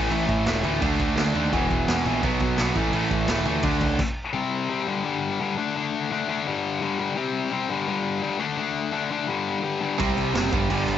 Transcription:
Already playing: A1 E3 A3
0.11 A1 A2 E3 A3, crash
0.29 A1, kick, crash
0.46 E1 A2 E3 A3, snare, crash
0.63 D2 A2 E3 A3, crash
0.81 D2 D3 A3 D4, kick, crash
0.99 D2, kick, crash
1.16 D2 D3 A3 D4, snare, crash
1.34 D#2 D3 A3 D4, crash
1.52 E1 E2 B2 E3, kick, crash
1.70 E1, kick, crash
1.88 E1 E2 B2 E3, snare, crash
2.05 A#1 E2 B2 E3, crash
2.23 B1 B2 F#3 B3, kick, crash
2.40 B2, kick, crash
2.58 B1 B2 F#3 B3, snare, crash
2.75 A1 A2 E3 A3, kick, crash
2.92 A1 A2 E3 A3, crash
3.11 A1, kick, crash
3.27 E1 A2 E3 A3, snare, crash
3.45 D2 A2 E3 A3, crash
3.63 D2 D3 A3 D4, kick, crash
3.81 C#2, kick, crash
3.99 kick, crash
4.33 C3 G3 C4
4.69 C3 G3 C4
4.87 G2 D3 G3
5.04 G2 D3 G3
5.40 G2 D3 G3
5.57 D3 A3 D4
5.75 D3 A3 D4
6.11 D3 A3 D4
6.28 D3 A3 D4
6.47 G2 D3 G3
6.82 G2 D3 G3
6.99 G2 D3 G3
7.16 C3 G3 C4
7.51 C3 G3 C4
7.69 G2 D3 G3
7.87 G2 D3 G3
8.22 G2 D3 G3
8.39 D3 A3 D4
8.57 D3 A3 D4
8.92 D3 A3 D4
9.10 D3 A3 D4
9.27 G2 D3 G3
9.63 G2 D3 G3
9.80 G2 D3 G3
9.98 C2 C3 G3 C4, kick, crash
10.17 C2, crash
10.34 F#1 C3 G3 C4, snare, crash
10.51 G1 G2 D3 G3, kick, crash
10.69 G1 G2 D3 G3, crash
10.88 G1, crash

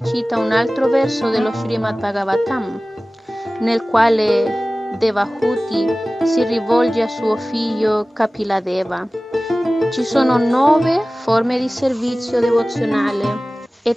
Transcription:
0.04 C3 A#4
0.35 E4 C5
0.52 C3 A#4
0.69 C5
0.84 A#4
1.03 C3 D4
1.21 C4
1.35 C4
1.53 A#2
1.82 A2
1.99 G2 G4
2.32 A#4
2.47 G2 G4
2.97 G2
3.28 G4
3.45 G2 F4
3.95 G2 D4
4.25 B3 A#4
4.44 G2 G4
4.94 G2
5.24 D4
5.42 G2 A4
5.56 G4
5.74 B3 E4
5.88 G2 A4
6.06 G4
6.21 E4
6.40 G2 A4
6.52 G4
6.71 E4
6.87 G2 D4
7.18 B3
7.36 G2
7.69 B3
7.86 D2
8.35 D2
8.85 D2
9.14 A4
9.33 D2 A4
9.50 F4
9.64 C4 E4
9.81 C3 A4
9.99 G4
10.11 A#3 E4
10.30 C3
10.34 A4
10.50 G4
10.67 E4
10.79 C3 C4
11.28 C3 G3
11.59 G3
11.77 G2
12.08 B3
12.28 G2 F4
12.42 A#4
12.58 G4
12.75 C3 D4
12.91 C#4
13.07 G3 C4
13.23 C3 C4

